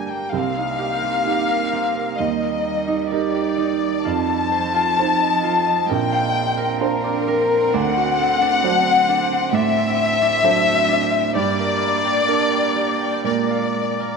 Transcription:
Already playing: D3 G3 A#3 D4 G4 A#4 D5 G5
0.09 A#3 G5
0.31 C2 A#3 C4 F5
0.56 D#4
0.79 G4
1.02 C4
1.25 D#4 G4
1.50 A#4
1.72 C4
1.96 A#4
2.16 D#2 G3 D#4 D#5
2.42 A#4
2.88 D#4
3.08 D#4 A#4 D5
3.13 G4
3.35 G4
3.58 D#4
4.04 F2 F3 F4 A5
4.28 A4
4.51 C5
4.74 F4
4.99 D#4 C5
5.20 D#5
5.44 F4
5.66 D#5
5.88 A#1 C4 A#4 G5
6.12 F5
6.57 A#4
6.81 D4 A#4 C5 F5
7.04 D5
7.28 A#4
7.72 D2 D4 F#5
7.97 F#4
8.19 A4
8.41 D4
8.63 F#3 D4 C5
8.86 C5
9.09 D4
9.32 C5
9.52 A2 D4 E5
9.77 A4
10.21 D4
10.43 F#3 D4 A4 C5
10.66 F#4
10.88 D4
11.34 G2 A#3 G4 D5
11.58 A#4
11.81 D5
12.04 G4
12.28 D4 A#4
12.52 G5
12.76 G4
13.01 G5
13.24 A#2 G#3 A#4 D5
13.51 F5
14.00 A#4

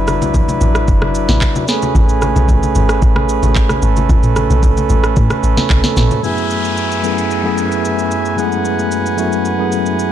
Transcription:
Already playing: F#1 F#3 D4 E4 B4
0.08 cross-stick, high conga, shaker
0.22 B1, high conga, shaker
0.34 kick, low conga, shaker
0.49 high conga, shaker
0.61 A1, low conga, shaker
0.75 cross-stick, shaker
0.88 F#1, kick, shaker
1.02 cross-stick, high conga
1.15 shaker
1.28 A1, snare, high conga, shaker
1.41 kick, clap, shaker
1.56 high conga, shaker
1.68 A3 C#4 G#4 B4, snare, shaker
1.82 high conga, shaker
1.95 A1, kick, low conga, shaker
2.09 shaker
2.22 cross-stick, high conga, shaker
2.36 B1, high conga, shaker
2.49 kick, low conga, shaker
2.63 high conga, shaker
2.75 G#1, low conga, shaker
2.89 cross-stick, shaker
3.02 A1, kick, shaker
3.16 cross-stick, high conga
3.29 shaker
3.43 A1, high conga, shaker
3.55 kick, clap, shaker
3.69 cross-stick, high conga, shaker
3.82 G#1 A4, shaker
3.96 high conga, shaker
4.09 A1, kick, low conga, shaker
4.23 mid tom, shaker
4.36 cross-stick, high conga, shaker
4.50 B1, high conga, shaker
4.63 kick, low conga, shaker
4.77 high conga, shaker
4.89 A1, low conga, shaker
5.04 cross-stick, shaker
5.16 A2, kick, shaker
5.30 cross-stick, high conga, shaker
5.43 A1, shaker
5.57 snare, high conga, shaker
5.70 B1, kick, clap, shaker
5.84 snare, high conga, shaker
5.97 A1, snare, mid tom, shaker
6.11 high conga, shaker
6.22 F#2 F#3 A3 B3 E4 G#4 B4 E5 G#5, downlifter, shaker
6.38 shaker
6.50 shaker
6.65 shaker
6.77 shaker
6.92 shaker
7.03 F#2 A3 B3 E4 G#4, shaker
7.18 shaker
7.31 shaker
7.43 F#2 A3 B3 E4 G#4
7.58 shaker
7.72 shaker
7.85 shaker
7.99 shaker
8.11 shaker
8.25 shaker
8.37 F#2 G#3 B3 E4 G#4 F#5, shaker
8.44 A3
8.52 shaker
8.65 shaker
8.79 shaker
8.91 shaker
9.06 shaker
9.17 F#2 A3 B3 E4 F#4, shaker
9.32 shaker
9.45 shaker
9.58 F#2 A3 B3 E4 G#4
9.72 shaker
9.86 shaker
9.99 shaker

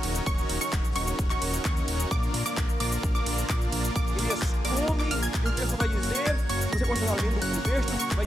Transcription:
Already playing: C#3 F#3 A#3 C#4 D#4 F#4 A#4 C#5 C#6, sub drop
0.03 D#1, open hi-hat, ride
0.15 shaker
0.26 D#1 C#4 D#4 F#4 A#4 C#5 C#6, kick, shaker
0.38 shaker
0.49 D#1, open hi-hat, ride
0.61 C#4 D#4 F#4 A#4 C#5 C#6, shaker
0.73 D#1, kick, clap, shaker
0.85 shaker
0.96 D#1 C#4 D#4 F#4 A#4 C#5 C#6, open hi-hat, ride
1.08 shaker
1.19 D#1, kick, shaker
1.30 C#4 D#4 F#4 A#4 C#5 C#6, clap, shaker
1.42 D#1, open hi-hat, ride
1.54 shaker
1.65 D#2 C#4 D#4 F#4 A#4 C#5 C#6, kick, clap, shaker
1.77 shaker
1.88 D#1, open hi-hat, ride
2.00 shaker
2.11 A#1 D3 F3 A#3 D4 F4 A#4 D5 D6, kick, shaker
2.23 shaker
2.34 A#1, open hi-hat, ride
2.46 A#3 D4 F4 A#4 D5 D6, shaker
2.57 A#1, kick, clap, shaker
2.69 shaker
2.80 A#1 A#3 D4 F4 A#4 D5 D6, open hi-hat, ride
2.92 shaker
3.03 A#1, kick, shaker
3.15 A#3 D4 F4 A#4 D5 D6, shaker
3.26 A#1, open hi-hat, ride
3.38 shaker
3.49 A#2 A#3 D4 F4 A#4 D5 D6, kick, clap, shaker
3.61 shaker
3.72 A#1, open hi-hat, ride
3.84 shaker
3.95 A#1 A#3 D4 F4 G#4 A#4 D5 D6, kick, shaker
4.08 shaker
4.19 A#1, open hi-hat, ride
4.30 A#3 D4 F4 A#4 D5 D6, shaker
4.42 A#1, kick, clap, shaker
4.54 shaker
4.65 A#1 A#3 D4 F4 A#4 D5 D6, open hi-hat, ride
4.77 shaker
4.88 A#1, kick, shaker
4.99 A#3 D4 F4 A#4 D5 D6, clap, shaker
5.11 A#1 A#3 D4 F4 A#4 F5 F6, open hi-hat, ride
5.22 A#3 D4 F4 A#4 G#5 G#6, shaker
5.34 A#2, kick, clap, shaker
5.46 A#3 D4 F4 A#4 F5 F6, shaker
5.57 A#1, open hi-hat, ride
5.69 shaker
5.80 F#1 C#3 F#3 A#3 C#4 F#4 A#4 C#5 C#6 F#6, kick, shaker
5.92 shaker
6.03 F#1, open hi-hat, ride
6.15 A#3 C#4 F#4 A#4 C#5 C#6, shaker
6.26 F#1 G#6, kick, clap, shaker
6.38 shaker
6.49 F#1 A#3 C#4 F#4 A#4 C#5 C#6, open hi-hat, ride
6.61 shaker
6.73 F#1 A#6, kick, shaker
6.84 A#3 C#4 F#4 A#4 C#5 C#6, shaker
6.96 F#1, open hi-hat, ride
7.08 shaker
7.19 F#2 A#3 C#4 F#4 A#4 C#5 C#6, kick, clap, shaker
7.31 shaker
7.42 F#1 F#6, open hi-hat, ride
7.54 shaker
7.65 F#1 A#3 C#4 F#4 A#4 C#5 F#5 C#6, kick, shaker
7.77 shaker
7.88 F#1, open hi-hat, ride
7.99 A#3 C#4 F#4 A#4 C#5 C#6, shaker
8.11 F#1, kick, clap, shaker

